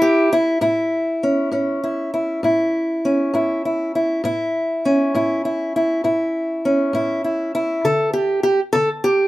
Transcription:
0.00 0.25 A2 medium
0.00 0.31 E4 loud
0.00 0.31 G4 medium
0.33 0.60 E4 medium
0.61 1.16 A2 medium
0.61 1.82 E4 medium
1.23 1.52 C#4 soft
1.52 2.06 A2 medium
1.52 3.03 C#4 soft
1.84 2.13 E4 medium
2.14 2.44 E4 soft
2.43 2.97 A2 medium
2.43 3.33 E4 soft
3.05 4.21 C#4 soft
3.34 3.88 A2 medium
3.34 3.64 E4 soft
3.65 3.94 E4 soft
3.95 4.24 E4 soft
4.24 4.78 A2 medium
4.24 5.14 E4 medium
4.85 6.64 C#4 medium
5.15 5.68 A2 medium
5.15 5.44 E4 medium
5.45 5.75 E4 medium
5.76 6.03 E4 medium
6.04 6.58 A2 medium
6.04 6.93 E4 medium
6.65 7.82 C#4 medium
6.93 7.48 A2 medium
6.93 7.23 E4 medium
7.24 7.54 E4 medium
7.55 7.85 E4 medium
7.85 8.39 D3 medium
7.85 8.13 A4 medium
8.13 8.42 G4 medium
8.43 8.59 G4 medium
8.73 9.28 D3 medium
8.73 8.89 A4 medium
9.04 9.28 G4 medium

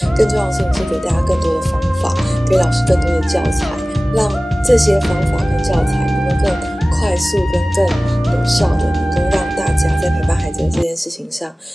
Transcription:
0.00 0.65 C2 medium
0.00 2.12 G3 medium
0.00 2.13 C4 medium
0.00 2.14 D#4 medium
0.00 kick loud
0.00 closed hi-hat medium
0.05 2.15 F4 medium
0.05 2.16 A#4 medium
0.05 0.72 F5 loud
0.22 closed hi-hat soft
0.37 closed hi-hat medium
0.59 kick medium
0.59 closed hi-hat soft
0.71 0.78 D5 medium
0.71 closed hi-hat medium
0.76 1.14 D#5 medium
0.76 snare loud
0.76 clap medium
0.94 closed hi-hat soft
1.09 1.42 D#2 medium
1.09 2.21 C5 medium
1.09 kick medium
1.09 closed hi-hat medium
1.31 snare soft
1.31 closed hi-hat soft
1.44 closed hi-hat medium
1.66 kick medium
1.66 closed hi-hat soft
1.82 2.13 F2 medium
1.82 closed hi-hat medium
2.01 closed hi-hat soft
2.16 2.49 A#1 medium
2.16 2.88 G#3 medium
2.16 2.89 C4 medium
2.16 2.86 D4 medium
2.16 2.90 F4 medium
2.16 2.90 A#4 medium
2.16 2.56 D5 medium
2.16 snare loud
2.16 clap medium
2.16 closed hi-hat medium
2.36 closed hi-hat soft
2.53 2.89 A#1 medium
2.53 2.90 F5 medium
2.53 snare soft
2.53 closed hi-hat medium
2.73 closed hi-hat soft
2.85 4.97 G3 medium
2.85 4.98 D4 medium
2.85 kick medium
2.85 closed hi-hat medium
2.89 3.51 D#2 loud
2.89 4.99 D#4 medium
2.89 5.00 F4 medium
2.89 2.98 A4 medium
2.89 3.18 F5 loud
2.99 5.04 A#4 medium
3.07 closed hi-hat soft
3.21 3.28 A5 medium
3.21 closed hi-hat medium
3.27 3.64 G5 loud
3.45 kick medium
3.45 closed hi-hat soft
3.59 4.35 D5 medium
3.59 snare medium
3.59 clap medium
3.59 closed hi-hat medium
3.79 closed hi-hat soft
3.95 4.27 C2 medium
3.95 kick medium
3.95 closed hi-hat medium
4.17 snare soft
4.17 closed hi-hat soft
4.30 5.04 F5 loud
4.30 closed hi-hat medium
4.51 kick medium
4.51 closed hi-hat soft
4.67 5.06 D2 medium
4.67 closed hi-hat medium
4.86 closed hi-hat soft
5.01 5.35 G1 medium
5.01 5.74 G#3 medium
5.01 5.72 D4 medium
5.01 5.75 F4 medium
5.01 5.75 G4 medium
5.01 5.43 F5 loud
5.01 snare loud
5.01 clap medium
5.01 closed hi-hat medium
5.06 5.76 B4 medium
5.22 kick medium
5.22 closed hi-hat soft
5.38 5.70 G1 medium
5.38 5.76 G5 loud
5.38 kick medium
5.38 snare soft
5.38 closed hi-hat medium
5.59 closed hi-hat soft
5.71 6.37 C2 loud
5.71 7.83 G3 medium
5.71 7.84 D4 medium
5.71 7.85 D#4 medium
5.71 kick loud
5.71 closed hi-hat medium
5.77 7.86 F4 medium
5.77 7.87 A#4 medium
5.77 6.50 G5 loud
5.93 closed hi-hat soft
6.08 closed hi-hat medium
6.30 kick medium
6.30 closed hi-hat soft
6.45 6.79 F5 loud
6.45 snare loud
6.45 clap medium
6.45 closed hi-hat medium
6.65 closed hi-hat medium
6.78 6.86 A5 medium
6.78 kick medium
6.78 closed hi-hat medium
6.82 7.13 D#2 medium
6.82 7.19 A#5 loud
7.03 snare soft
7.03 closed hi-hat soft
7.16 7.92 A#5 loud
7.16 closed hi-hat medium
7.37 kick medium
7.37 closed hi-hat soft
7.54 7.85 F2 medium
7.54 closed hi-hat medium
7.72 closed hi-hat medium
7.87 8.20 A#1 medium
7.87 8.60 G#3 medium
7.87 8.60 C4 medium
7.87 8.57 D4 medium
7.87 8.61 F4 medium
7.87 7.98 A4 medium
7.87 8.28 D5 loud
7.87 snare loud
7.87 clap medium
7.87 closed hi-hat medium
7.98 8.65 A#4 medium
8.08 closed hi-hat soft
8.24 8.56 A#1 medium
8.24 8.64 F5 medium
8.24 snare soft
8.24 closed hi-hat medium
8.45 closed hi-hat soft
8.57 10.69 G3 medium
8.57 10.70 D4 medium
8.57 kick loud
8.57 closed hi-hat medium
8.61 9.23 D#2 loud
8.61 10.71 D#4 medium
8.61 10.72 F4 medium
8.61 8.70 A4 medium
8.61 10.82 G5 loud
8.71 10.76 A#4 medium
8.79 closed hi-hat soft
8.94 closed hi-hat medium
9.16 kick medium
9.16 closed hi-hat soft
9.31 snare medium
9.31 clap medium
9.31 closed hi-hat medium
9.51 closed hi-hat soft
9.67 9.99 D2 medium
9.67 kick medium
9.67 closed hi-hat medium
9.89 snare soft
9.89 closed hi-hat soft
10.02 10.22 D#2 medium
10.02 closed hi-hat medium
10.23 10.37 F2 medium
10.23 kick medium
10.23 closed hi-hat soft
10.40 closed hi-hat medium
10.58 10.73 D#2 medium
10.58 closed hi-hat soft
10.73 10.82 D2 medium
10.73 10.82 A3 medium
10.73 10.82 C4 medium
10.73 10.82 D4 medium
10.73 10.82 F4 medium
10.73 10.82 G#4 medium
10.73 closed hi-hat medium
10.77 snare medium

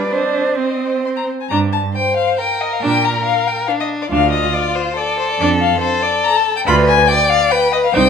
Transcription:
0.00 0.10 G3 medium
0.00 0.11 D4 medium
0.00 0.14 B4 medium
0.00 0.13 D5 soft
0.11 1.27 C4 soft
0.11 0.60 D4 medium
0.11 0.58 C5 soft
0.11 0.58 D#5 soft
0.58 1.27 C4 soft
0.58 1.28 C5 soft
0.58 1.03 D#5 soft
1.05 1.09 C6 medium
1.16 1.24 A#5 medium
1.40 1.49 G#5 medium
1.49 1.87 G2 medium
1.49 1.71 D4 medium
1.49 1.57 A#5 medium
1.73 1.81 A5 medium
1.95 2.40 C5 medium
1.95 2.16 G5 medium
2.17 2.38 F5 medium
2.38 3.70 A#4 medium
2.38 2.62 G5 medium
2.61 2.74 D#5 medium
2.73 2.82 F5 medium
2.81 3.18 A#2 medium
2.81 3.02 D4 medium
2.81 3.06 G5 medium
3.05 3.25 A#5 medium
3.26 3.49 F5 medium
3.47 3.67 G5 medium
3.67 4.11 D4 medium
3.67 3.72 F5 medium
3.80 3.88 D#5 medium
4.02 4.06 D5 medium
4.11 4.47 D2 medium
4.11 4.31 D4 medium
4.11 4.95 F4 medium
4.11 4.31 F5 medium
4.32 4.55 D#5 medium
4.54 4.77 D5 medium
4.75 4.98 C5 medium
4.97 5.80 A4 medium
4.97 5.18 D5 medium
5.19 5.29 C5 medium
5.30 5.39 D5 medium
5.39 5.74 F2 medium
5.39 5.60 D4 medium
5.39 5.48 D5 loud
5.61 5.80 F5 medium
5.81 6.66 A4 medium
5.81 6.04 C5 medium
6.03 6.26 D5 medium
6.24 6.38 A#5 loud
6.37 6.56 A5 medium
6.57 6.61 G5 medium
6.66 7.02 D2 medium
6.66 6.86 F4 medium
6.66 7.08 B4 medium
6.66 6.75 B5 loud
6.88 7.10 G#5 loud
7.08 7.53 D5 medium
7.08 7.31 G5 medium
7.30 7.52 F5 loud
7.50 7.94 B4 medium
7.50 7.72 G5 loud
7.73 7.77 D#5 medium
7.84 7.95 F5 medium
7.93 8.09 C2 medium
7.93 8.09 D#4 medium
7.93 8.09 C5 medium
7.93 8.09 G5 loud

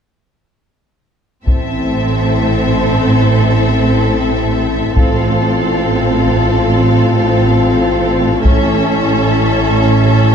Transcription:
1.45 4.92 A1 soft
1.45 4.91 A2 soft
1.45 4.92 C4 soft
1.45 4.92 E4 soft
1.45 4.92 A4 soft
1.45 4.91 E5 soft
1.45 taiko soft
4.94 8.40 A1 soft
4.94 8.40 A2 soft
4.94 8.41 C4 soft
4.94 8.41 F4 soft
4.94 8.40 A4 soft
4.94 8.43 F5 soft
4.94 taiko soft
6.27 taiko soft
8.44 10.35 A1 soft
8.44 10.35 A2 soft
8.44 10.35 C#4 soft
8.44 10.35 E4 soft
8.44 10.35 A4 soft
8.44 10.35 E5 soft
8.44 taiko soft

